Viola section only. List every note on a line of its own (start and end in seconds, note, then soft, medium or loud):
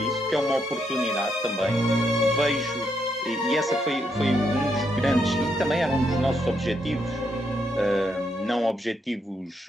0.00 0.78 A4 medium
0.79 1.20 C#5 loud
1.21 1.62 C5 medium
1.63 2.04 A#4 medium
2.03 2.44 C#5 medium
2.45 2.86 A#4 medium
2.86 3.27 C5 medium
3.27 4.12 C#5 medium
4.12 4.99 D5 loud
4.99 5.42 D#5 loud
5.43 5.87 A#4 medium
5.87 6.79 C5 medium
6.80 8.70 C#5 medium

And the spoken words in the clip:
isso, que é uma oportunidade também. Vejo, e, e essa foi, foi um dos grandes, e também era um dos nossos objetivos, uh, não objetivos